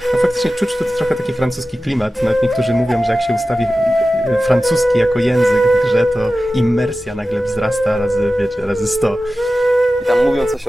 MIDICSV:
0, 0, Header, 1, 2, 480
1, 0, Start_track
1, 0, Tempo, 724638
1, 463, Time_signature, 2, 2, 24, 8
1, 1917, Tempo, 705882
1, 4317, Tempo, 756620
1, 5277, Tempo, 693642
1, 7079, End_track
2, 0, Start_track
2, 0, Title_t, "Shakuhachi"
2, 0, Program_c, 0, 77
2, 14, Note_on_c, 0, 71, 73
2, 218, Note_off_c, 0, 71, 0
2, 225, Note_on_c, 0, 71, 68
2, 1160, Note_off_c, 0, 71, 0
2, 1431, Note_on_c, 0, 72, 62
2, 1676, Note_on_c, 0, 76, 69
2, 1686, Note_off_c, 0, 72, 0
2, 1905, Note_off_c, 0, 76, 0
2, 1909, Note_on_c, 0, 81, 66
2, 1933, Note_on_c, 0, 77, 71
2, 1940, Note_off_c, 0, 81, 0
2, 2381, Note_on_c, 0, 76, 76
2, 2392, Note_off_c, 0, 77, 0
2, 2851, Note_on_c, 0, 72, 71
2, 2861, Note_off_c, 0, 76, 0
2, 3091, Note_off_c, 0, 72, 0
2, 3095, Note_on_c, 0, 71, 63
2, 3555, Note_off_c, 0, 71, 0
2, 3581, Note_on_c, 0, 71, 77
2, 4196, Note_on_c, 0, 69, 58
2, 4206, Note_off_c, 0, 71, 0
2, 4636, Note_off_c, 0, 69, 0
2, 4824, Note_on_c, 0, 71, 49
2, 5070, Note_on_c, 0, 72, 54
2, 5080, Note_off_c, 0, 71, 0
2, 5304, Note_on_c, 0, 71, 60
2, 5315, Note_off_c, 0, 72, 0
2, 5786, Note_on_c, 0, 69, 60
2, 5796, Note_off_c, 0, 71, 0
2, 6252, Note_off_c, 0, 69, 0
2, 6256, Note_on_c, 0, 71, 74
2, 6697, Note_off_c, 0, 71, 0
2, 6733, Note_on_c, 0, 71, 76
2, 6946, Note_off_c, 0, 71, 0
2, 6970, Note_on_c, 0, 69, 74
2, 7079, Note_off_c, 0, 69, 0
2, 7079, End_track
0, 0, End_of_file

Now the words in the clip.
No faktycznie czuć tu trochę taki francuski klimat. Nawet niektórzy mówią, że jak się ustawi e, francuski jako język w grze, to immersja nagle wzrasta razy, wiecie, razy sto. I tam mówią coś